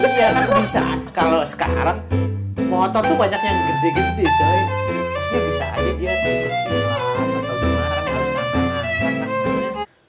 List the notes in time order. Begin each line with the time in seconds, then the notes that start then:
Already playing: A1 G5
0.27 B1 E3 G3 C4 E4 A4
0.73 C2 E3 G3 C4 E4 A4
1.03 muted upright bass stroke
1.20 D2 E3 G3 C4 E4 A4
1.65 E2 E3 G3 C4 E4 A4
2.10 G2 E3 G3 C4 E4 A4
2.56 A2 E3 G3 C4 E4 A4
3.02 G2 E3 G3 C4 E4 A4 G5
3.32 A5, muted upright bass stroke
3.47 F2 F3 C4 E4 A4
3.78 muted upright bass stroke
3.93 E2 F3 C4 E4 A4 G5
4.25 A5
4.40 G2 F3 C4 E4 A4
4.70 C5
4.85 F2 F3 C4 E4 A4
5.15 D5
5.32 E2 E3 B3 D4 G#4
5.61 E5
5.76 D2 E3 B3 D4 G#4 D5
6.06 E5
6.22 B1 E3 B3 D4 G#4
6.51 F5
6.68 G#1 E3 B3 D4 G#4 D5
6.99 B4, muted upright bass stroke
7.15 A1 E3 G3 C4 E4 A4 C5
7.45 D5
7.61 E2 E3 G3 C4 E4 A4
8.07 D2 D3 F3 C4 D4 A4 C5
8.37 D5
8.53 F2 D3 F3 C4 D4 A4
8.83 E5
8.98 A2 E3 G3 C4 E4 A4
9.28 C5
9.44 D2 E3 G3 C4 E4 A4
9.76 G#4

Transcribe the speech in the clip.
iya kan bisa. Kalau sekarang motor tuh banyak yang gede-gede coy. Maksudnya bisa aja dia ikut silat atau gimana kan yang harus ngangkang-ngangkang kan. Maksudnya